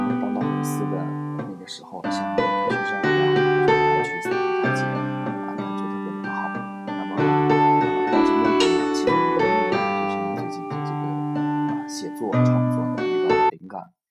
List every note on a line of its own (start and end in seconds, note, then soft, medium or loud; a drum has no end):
0.00 2.01 B3 soft
0.00 2.05 G4 medium
0.10 muted steel-string acoustic guitar stroke medium
0.41 1.38 D3 medium
1.39 muted steel-string acoustic guitar stroke medium
2.04 2.68 G2 medium
2.04 3.03 D4 soft
2.38 2.70 B4 medium
2.70 3.35 G4 medium
2.70 muted steel-string acoustic guitar stroke medium
3.03 3.99 D3 medium
3.03 3.99 F#4 medium
3.36 3.67 G4 medium
3.68 4.31 A4 medium
3.99 muted steel-string acoustic guitar stroke medium
4.25 4.63 F#4 medium
4.31 6.23 G4 medium
4.63 5.25 C3 medium
4.63 5.57 G3 soft
4.63 4.95 D4 soft
4.95 6.87 D4 soft
5.26 muted steel-string acoustic guitar stroke medium
5.58 7.18 G3 medium
6.24 7.15 G4 soft
6.55 muted steel-string acoustic guitar stroke medium
6.87 7.18 D4 soft
7.17 7.82 D3 medium
7.17 8.15 D4 soft
7.17 7.80 F#4 soft
7.17 7.48 A4 medium
7.50 8.12 A4 medium
7.81 8.06 F#4 medium
7.81 muted steel-string acoustic guitar stroke medium
8.07 8.43 F#4 medium
8.12 11.35 D4 medium
8.12 8.60 E4 medium
8.45 8.77 F#4 medium
8.60 9.07 A4 medium
8.79 9.71 F#4 soft
9.07 9.42 E3 medium
9.07 9.39 B4 medium
9.39 9.74 F#3 medium
9.39 9.72 A4 medium
9.72 10.36 G2 medium
9.72 12.33 G4 medium
10.37 muted steel-string acoustic guitar stroke medium
10.70 11.67 D3 medium
11.35 12.30 D4 soft
11.68 muted steel-string acoustic guitar stroke medium
12.32 12.97 B2 medium
12.32 13.50 D4 soft
12.97 13.50 F#4 medium
12.97 muted steel-string acoustic guitar stroke medium
13.29 13.50 A4 medium